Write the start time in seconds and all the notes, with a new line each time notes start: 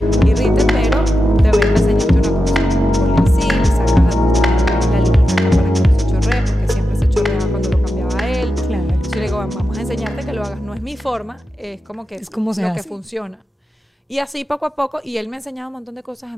Already playing: G#3 B3 D#4 E4 B4
0.00 G#1
0.13 shaker
0.22 A#4, kick, low bongo
0.36 shaker
0.45 F#4
0.59 F#4, shaker
0.69 finger snap
0.84 shaker
0.92 G#1, finger snap
1.07 shaker
1.39 kick
1.53 G#4, shaker
1.62 finger snap
1.77 low bongo, shaker
2.00 shaker
2.09 F#1 G#3 C#4 F#4, kick, low bongo
2.24 shaker
2.47 shaker
2.56 finger snap
2.70 shaker
2.94 shaker
3.17 low bongo
3.26 kick
3.41 shaker
3.50 finger snap
3.64 kick, shaker
3.73 A#1
3.88 shaker
3.97 kick, low bongo
4.11 shaker
4.35 shaker
4.44 finger snap
4.58 shaker
4.67 A#1, finger snap
4.82 shaker
5.05 shaker
5.14 kick
5.28 F#2, shaker
5.38 finger snap
5.52 kick, low bongo, shaker
5.76 shaker
5.84 G#1 G#3 B3 D#4 F#4 B4, kick
5.99 shaker
6.22 shaker
6.32 finger snap
6.46 shaker
6.69 B4, shaker
7.02 kick
7.16 G#4, shaker
7.25 finger snap
7.40 shaker
7.49 B1
7.63 shaker
7.72 kick
7.87 shaker
8.10 shaker
8.19 finger snap
8.34 shaker
8.42 C#2 D#4
8.57 D#4, shaker
8.89 kick
9.04 shaker
9.13 finger snap
9.27 F#4, kick, shaker
9.51 shaker
9.60 C#2 C#4 E4, kick
9.74 shaker
9.97 shaker
10.06 finger snap
10.21 shaker
10.44 shaker
10.77 kick
10.91 shaker
11.00 finger snap
11.14 shaker
11.24 E2
11.38 shaker
11.47 C#5, kick
11.61 shaker
11.85 shaker
11.94 finger snap
12.08 shaker
12.18 F#2
12.32 shaker
12.41 E2
12.64 kick
12.79 shaker
12.88 finger snap
13.02 kick, shaker
13.26 shaker